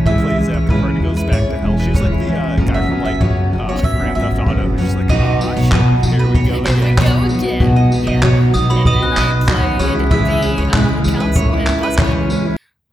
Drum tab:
CC |--------|--------|x-------|--------|
TB |--------|--------|-x-x-x-x|-x-x-x-x|
CP |--------|--------|--x--xx-|--x--xx-|
BD |o-o-o-o-|o-o-o-o-|o-o-o-o-|o-o-o-o-|

CC |--------|
TB |-x-x-x-x|
CP |--x--xx-|
BD |o-o-o-o-|